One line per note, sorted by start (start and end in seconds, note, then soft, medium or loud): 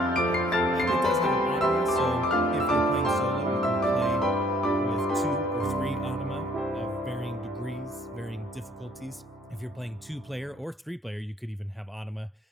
0.00 0.17 F2 medium
0.00 0.15 F5 medium
0.00 0.15 C6 medium
0.00 0.17 F6 loud
0.16 0.50 F3 medium
0.16 0.50 C4 medium
0.16 0.50 A4 medium
0.16 0.34 D6 loud
0.16 0.35 D7 loud
0.34 0.52 C6 medium
0.34 0.53 C7 loud
0.52 0.86 F3 medium
0.52 0.86 C4 medium
0.52 0.87 A4 medium
0.52 0.79 A5 medium
0.52 0.79 F6 medium
0.52 0.80 A6 loud
0.80 0.89 C7 loud
0.87 1.24 E2 medium
0.87 1.05 C5 medium
0.87 1.06 C6 loud
1.04 1.23 B4 medium
1.04 1.24 B5 loud
1.22 1.58 G3 medium
1.22 1.59 C4 medium
1.22 1.59 G4 medium
1.22 1.59 C5 medium
1.22 1.59 G5 medium
1.22 1.60 C6 loud
1.61 1.95 G3 medium
1.61 1.95 C4 medium
1.61 1.95 G4 medium
1.61 1.88 E5 medium
1.61 1.88 C6 medium
1.61 1.89 E6 loud
1.88 1.98 D6 loud
1.96 2.32 F2 medium
1.96 2.22 C5 medium
1.96 2.22 A5 medium
1.96 2.23 C6 loud
2.23 2.30 D6 loud
2.31 2.66 A3 medium
2.31 2.67 D4 medium
2.31 2.67 F4 medium
2.31 2.59 F5 medium
2.31 2.58 D6 medium
2.31 2.60 F6 loud
2.60 2.70 E6 medium
2.69 3.03 A3 medium
2.69 3.03 D4 medium
2.69 3.03 F4 medium
2.69 3.04 D5 medium
2.69 3.04 A5 medium
2.69 3.06 D6 loud
3.05 3.43 G2 medium
3.05 3.59 C5 medium
3.05 3.60 G5 medium
3.05 3.63 C6 loud
3.44 3.80 G3 soft
3.44 3.81 C4 medium
3.44 3.81 E4 medium
3.63 3.83 E5 medium
3.63 3.84 E6 medium
3.82 4.19 G3 medium
3.82 4.19 C4 soft
3.82 4.19 E4 medium
3.82 4.02 D5 medium
3.82 4.03 D6 loud
4.02 4.21 C5 medium
4.02 4.22 C6 medium
4.22 4.63 G2 medium
4.22 4.61 B4 medium
4.22 4.61 G5 medium
4.22 4.63 B5 medium
4.63 5.07 G3 soft
4.63 5.07 D4 soft
4.63 5.07 F4 soft
4.63 4.96 D5 medium
4.63 4.96 B5 medium
4.63 4.98 D6 medium
4.98 5.10 C6 medium
5.09 5.57 G3 soft
5.09 5.57 D4 soft
5.09 5.57 F4 medium
5.09 5.57 B4 medium
5.09 5.57 G5 medium
5.09 5.60 B5 medium
5.60 8.66 C2 medium
5.60 8.65 G2 medium
5.60 8.63 C6 medium
6.54 9.57 E4 medium
6.54 9.59 G4 medium
6.54 9.61 C5 medium